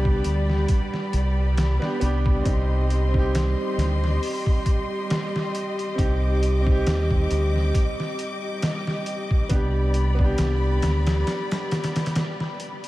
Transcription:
Already playing: C2 G3 B3 D4 G4 D5 B5
0.05 kick
0.24 D2, closed hi-hat
0.49 snare
0.68 kick, closed hi-hat
0.94 snare
1.13 C2, closed hi-hat
1.57 snare, closed hi-hat
1.79 B3 D4, snare
1.85 G4
2.00 C2 B3 D4, closed hi-hat
2.04 G4
2.26 kick
2.43 C2 C4 D#4 G4 D#5 C6, kick, closed hi-hat
2.48 G4
2.90 closed hi-hat
3.09 C4
3.14 D#4, kick
3.19 G4
3.35 snare, closed hi-hat
3.78 D2, snare, closed hi-hat
4.04 snare
4.23 open hi-hat
4.46 kick
4.66 kick, closed hi-hat
5.10 snare, closed hi-hat
5.36 snare
5.55 closed hi-hat
5.79 closed hi-hat
5.95 C2 C4 D#4 D6, kick, closed hi-hat
6.00 G4
6.43 closed hi-hat
6.61 C4
6.66 D#4, kick
6.71 G4
6.87 D#2, snare, closed hi-hat
7.11 kick
7.31 D2, closed hi-hat
7.56 snare
7.75 kick, closed hi-hat
8.00 snare
8.19 closed hi-hat
8.62 snare, closed hi-hat
8.87 snare
9.06 closed hi-hat
9.31 kick
9.49 C2 B3 D4 D5 B5, kick, closed hi-hat
9.54 G4
9.94 closed hi-hat
10.15 B3
10.19 D4, kick
10.24 G4
10.38 C2, snare, closed hi-hat
10.82 D2, snare, closed hi-hat
11.07 snare, closed hi-hat
11.27 snare, closed hi-hat
11.51 snare, closed hi-hat
11.71 snare, closed hi-hat
11.84 snare, closed hi-hat
11.96 snare, closed hi-hat
12.06 snare, closed hi-hat
12.15 snare, closed hi-hat
12.40 snare
12.60 closed hi-hat
12.84 closed hi-hat

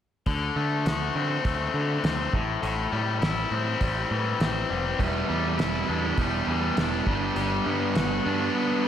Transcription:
0.26 D2 D3, kick, open hi-hat
0.56 D3 A3
0.86 D2 F#4, snare, open hi-hat
1.15 D3 C4
1.45 D2 A3, kick, open hi-hat
1.74 D3
2.04 D2 C4, snare, open hi-hat
2.33 A1 A2, kick
2.62 A1 A2, open hi-hat
2.92 A2 G3
3.21 A1 E4, snare, open hi-hat
3.51 A2 C4
3.81 A1 G3, kick, open hi-hat
4.11 A2 E3
4.40 A1 C4, snare, open hi-hat
4.70 F1 G3
4.99 E1 E2 G3 B3 E4, kick, open hi-hat
5.29 E2 G3
5.58 E1 E4, snare, open hi-hat
5.88 E2 D4
6.17 E1 G3 B3 E4, kick, open hi-hat
6.47 E2 E3
6.77 E1 D4, snare, open hi-hat
7.06 G1 G3 B3 D4, kick
7.36 G1 G3, open hi-hat
7.66 G2 B3
7.95 G1 F#4, snare, open hi-hat
8.25 G2 G3 B3 D4
8.55 B3

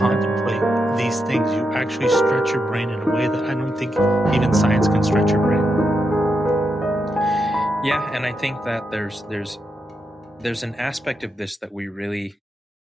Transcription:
Already playing: G#2 G3 C#5
0.62 A#3
1.34 D#4
2.03 B4
2.12 G4 A#4
3.07 D#4
3.96 G#1 B4
4.25 D#2
4.52 G#2
4.81 D#3
5.12 G#3
5.43 B3
5.78 D#4
6.11 G#4
6.45 B4
6.82 D#5
7.16 G#5
7.54 B5
7.91 D#6

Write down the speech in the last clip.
contemplate these things, you actually stretch your brain in a way that I don't think even science can stretch your brain. Yeah, and I think that there's there's there's an aspect of this that we really